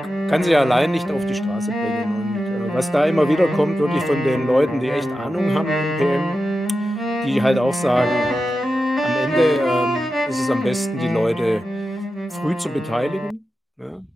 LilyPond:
\new Staff \with { instrumentName = "Cello" } { \clef bass \time 4/4 \key g \phrygian \tempo 4 = 91 g8 ees8 f8 g8 aes8 bes8 aes8 g8 | f8 g16 f16 ees16 g8 f16 ees8 c8 bes,16 d16 c16 bes,16 | \key f \dorian g8 ees8 f8 g8 aes8 bes8 aes16 g16 f8 | <b, d'>8 b8 c'8 d'8 <c ees'>8 f'8 ees'16 d'16 c'8 |
g8 e8 f8 g8 aes16 g16 f8 ees8 d8 | }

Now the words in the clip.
kann sie allein nicht auf die Straße bringen. Und äh, was da immer wieder kommt, wirklich von den Leuten, die echt Ahnung haben im PM, die halt auch sagen, am Ende ähm, ist es am besten, die Leute früh zu beteiligen, ja?